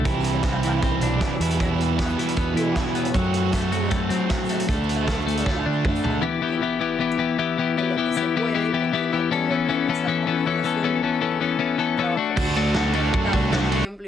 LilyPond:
<<
  \new Staff \with { instrumentName = "Clean electric guitar" } { \time 4/4 \key e \minor \tempo 4 = 156 e4 c'8 e8 c'8 d'8 e8 e8 | e4 b8 e8 b8 e'8 e8 b8 | fis4 a8 fis8 a8 c'8 fis8 a8 | a4 a8 a8 a8 d'8 a8 a8 |
<e b e' g'>8 <e b e' g'>8 <e b e' g'>8 <e b e' g'>8 <e b e' g'>8 <e b e' g'>8 <e b e' g'>8 <e b e' g'>8 | <e b e' g'>8 <e b e' g'>8 <e b e' g'>8 <e b e' g'>8 <e b e' g'>8 <e b e' g'>8 <e b e' g'>8 <e b e' g'>8 | <e b cis' a'>8 <e b cis' a'>8 <e b cis' a'>8 <e b cis' a'>8 <e b cis' a'>8 <e b cis' a'>8 <e b cis' a'>8 <e b cis' a'>8 | <e b cis' a'>8 <e b cis' a'>8 <e b cis' a'>8 <e b cis' a'>8 <e b cis' a'>8 <e b cis' a'>8 <e b cis' a'>8 <a d' fis'>8 |
<a d' fis'>8 <a d' fis'>8 <a d' fis'>8 <a d' fis'>8 <a d' fis'>8 <a d' fis'>8 <a d' fis'>8 <a d' fis'>8 | }
  \new Staff \with { instrumentName = "Distorted electric guitar" } { \time 4/4 \key e \minor <c e g c' e'>2.~ <c e g c' e'>8 <e, b, e g b e'>8~ | <e, b, e g b e'>1 | <fis a c' fis'>1 | <d a d' fis'>1 |
r1 | r1 | r1 | r1 |
<d a d' fis'>8 <d a d' fis'>8 <d a d' fis'>8 <d a d' fis'>8 <d a d' fis'>8 <d a d' fis'>8 <d a d' fis'>8 <d a d' fis'>8 | }
  \new Staff \with { instrumentName = "Picked electric bass" } { \clef bass \time 4/4 \key e \minor c,2 c,8 b,,8 r8 e,8~ | e,4. r8 e,8 e8 r4 | fis,2 fis,8 fis8 r4 | d,2 d,8 d8 r4 |
r1 | r1 | r1 | r1 |
d,2 fis,8 c,4. | }
  \new DrumStaff \with { instrumentName = "Drums" } \drummode { \time 4/4 <hh bd>8 hh8 <hh bd sn>8 hh8 <hh bd>8 hh8 <hh bd sn>8 hh16 hh16 | <hh bd>8 hh8 <hh bd sn>8 hh16 hh16 <hh bd>8 hh8 <hh bd sn>16 sn16 hh16 hh16 | <hh bd>8 hh8 <hh bd sn>8 hh8 <hh bd>8 hh8 <hh bd sn>8 hh16 hh16 | <hh bd>8 hh8 <hh bd sn>8 hh16 hh16 <bd sn>4 <bd toml>8 tomfh8 |
r4 r4 r4 r4 | r4 r4 r4 r4 | r4 r4 r4 r4 | r4 r4 r4 r4 |
<cymc bd>8 cymr8 <cymr sn>8 cymr8 <bd cymr>8 <bd cymr>8 <cymr sn>16 sn16 cymr8 | }
>>